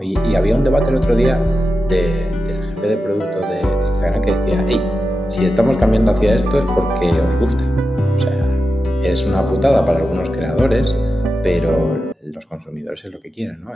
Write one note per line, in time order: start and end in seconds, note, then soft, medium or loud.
0.15 0.99 E1 loud
0.15 0.55 E3 medium
0.15 3.63 E3 medium
0.15 0.56 E4 medium
0.15 0.56 F#4 medium
0.15 0.56 G4 medium
0.15 0.56 D5 medium
0.80 1.07 E3 medium
0.80 1.07 E4 medium
0.80 1.07 F#4 medium
0.80 1.08 G4 medium
0.80 1.08 D5 medium
1.02 1.44 E1 loud
1.02 1.89 G3 medium
1.23 2.31 E3 medium
1.23 2.31 E4 medium
1.23 2.31 F#4 medium
1.23 2.32 G4 medium
1.23 2.32 D5 medium
1.46 2.72 E1 loud
1.89 2.76 G3 medium
2.33 3.20 D4 medium
2.76 4.50 G3 medium
2.76 3.18 A4 medium
2.76 3.17 D5 medium
3.20 5.81 D4 medium
3.20 3.41 B4 medium
3.20 3.40 E5 medium
3.42 3.83 D5 medium
3.42 3.83 G5 medium
3.63 5.77 G1 loud
3.63 7.11 G2 medium
3.63 4.03 G3 medium
3.63 4.03 D4 medium
3.63 4.03 F#4 medium
3.63 4.04 A4 medium
3.63 4.04 B4 medium
4.28 4.55 G3 medium
4.28 4.55 D4 medium
4.28 4.55 F#4 medium
4.28 4.56 A4 medium
4.28 4.56 D5 medium
4.51 5.36 F#3 medium
4.71 5.79 G3 medium
4.71 5.79 D4 medium
4.71 5.80 F#4 medium
4.71 5.80 A4 medium
4.71 5.80 D5 medium
5.37 6.23 F#3 medium
5.81 7.07 G1 medium
5.81 6.68 B3 medium
6.25 7.20 F#3 medium
6.46 6.67 A5 medium
6.46 6.66 D6 medium
6.68 9.28 B3 medium
6.68 6.89 F#5 medium
6.68 6.88 B5 medium
6.90 7.31 D5 medium
6.90 7.31 G5 medium
7.11 7.95 C2 loud
7.11 7.51 C3 medium
7.11 10.59 C3 medium
7.11 7.51 C4 medium
7.11 7.51 D4 medium
7.11 7.52 E4 medium
7.11 7.52 B4 medium
7.76 8.03 C3 medium
7.76 8.03 C4 medium
7.76 8.03 D4 medium
7.76 8.04 E4 medium
7.76 8.04 B4 medium
7.98 8.40 G2 loud
7.98 8.84 G3 medium
8.20 9.27 C3 medium
8.20 9.28 C4 medium
8.20 9.28 D4 medium
8.20 9.28 E4 medium
8.20 9.28 B4 medium
8.41 10.55 C2 loud
8.85 9.71 G3 medium
9.28 10.14 B3 medium
9.71 11.45 G3 medium
10.15 10.67 B3 medium
10.58 11.85 A1 loud
10.58 12.12 A2 medium
10.58 10.99 A2 medium
10.58 10.99 A3 medium
10.58 10.99 C4 medium
10.58 11.00 G4 medium
10.58 11.00 B4 medium
11.24 11.51 A2 medium
11.24 11.51 A3 medium
11.24 11.51 C4 medium
11.24 11.51 G4 medium
11.24 11.51 D5 medium
11.46 12.12 G3 medium
11.67 12.12 A2 medium
11.67 12.12 A3 medium
11.67 11.74 B3 medium
11.67 12.12 G4 medium
11.67 12.12 A4 medium
11.75 12.12 C4 medium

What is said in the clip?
Y, había un debate el otro día del jefe de producto de, de Instagram que decía, hey, si estamos cambiando hacia esto es porque os gusta. O sea, es una putada para algunos creadores, pero los consumidores es lo que quieren, ¿no?